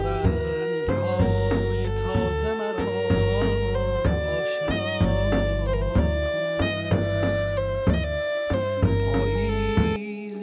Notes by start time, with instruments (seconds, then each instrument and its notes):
Already playing: upright bass G1, violin G4
0.23 upright bass D2, violin A#4, frame drum
0.87 upright bass G2, violin C5, frame drum
1.19 upright bass G1, violin A#4, frame drum
1.51 frame drum
1.84 violin A4
2.14 upright bass D2, frame drum
2.78 upright bass G2, violin A#4, frame drum
3.10 upright bass G1, frame drum
3.42 frame drum
3.75 violin C5
4.05 upright bass D2, violin D5, frame drum
4.68 upright bass G2, violin D#5, frame drum
5.00 upright bass G1, violin D5, frame drum
5.32 frame drum
5.68 violin C5
5.73 violin A#4
5.81 violin C5
5.95 upright bass D2, violin D5, frame drum
6.59 upright bass G2, violin D#5, frame drum
6.84 violin D#5
6.91 upright bass G1, violin D5, frame drum
7.23 frame drum
7.57 violin C5
7.87 upright bass D2, violin D5, frame drum
7.93 violin D#5
8.04 violin D5
8.50 upright bass G2, violin C5, frame drum
8.82 upright bass G1, violin A#4, frame drum
9.14 frame drum
9.49 violin A4
9.77 upright bass D2, frame drum